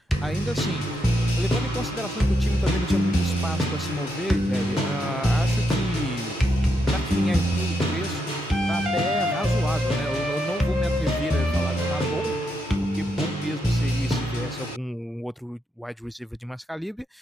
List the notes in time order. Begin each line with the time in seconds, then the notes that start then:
0.11 G1, kick, closed hi-hat
0.34 closed hi-hat
0.58 snare, closed hi-hat
0.81 closed hi-hat
1.04 A#1, closed hi-hat
1.28 closed hi-hat
1.51 snare, closed hi-hat
1.74 closed hi-hat
1.97 closed hi-hat
2.20 C2, kick, closed hi-hat
2.43 closed hi-hat
2.66 snare, closed hi-hat
2.90 G2, closed hi-hat
3.13 F2, closed hi-hat
3.36 closed hi-hat
3.60 snare, closed hi-hat
3.83 closed hi-hat
4.07 closed hi-hat
4.30 G2, kick, closed hi-hat
4.53 snare, closed hi-hat
4.77 snare, closed hi-hat
5.00 closed hi-hat
5.23 A#1, closed hi-hat
5.47 closed hi-hat
5.70 snare, closed hi-hat
5.94 snare, closed hi-hat
6.17 closed hi-hat
6.41 C2, kick, closed hi-hat
6.64 kick, closed hi-hat
6.87 snare, closed hi-hat
7.11 G2, closed hi-hat
7.34 F2, closed hi-hat
7.57 closed hi-hat
7.80 snare, closed hi-hat
8.04 closed hi-hat
8.27 snare, closed hi-hat
8.50 G2 G5, kick, closed hi-hat
8.73 closed hi-hat
8.86 F5
8.97 snare, closed hi-hat
9.20 closed hi-hat
9.32 D5
9.43 A#1 C5, closed hi-hat
9.67 C5, closed hi-hat
9.90 D5, snare, closed hi-hat
10.14 snare, closed hi-hat
10.37 closed hi-hat
10.60 C2 C5, kick, closed hi-hat
10.83 closed hi-hat
11.07 D#5, snare, closed hi-hat
11.30 D#2 D5, closed hi-hat
11.53 F2, closed hi-hat
11.77 C5, snare, closed hi-hat
12.00 A4, snare, closed hi-hat
12.24 closed hi-hat
12.47 closed hi-hat
12.70 G2, kick, closed hi-hat
12.94 closed hi-hat
13.18 snare, closed hi-hat
13.41 closed hi-hat
13.64 A#1, closed hi-hat
13.88 closed hi-hat
14.11 snare, closed hi-hat
14.34 closed hi-hat
14.57 closed hi-hat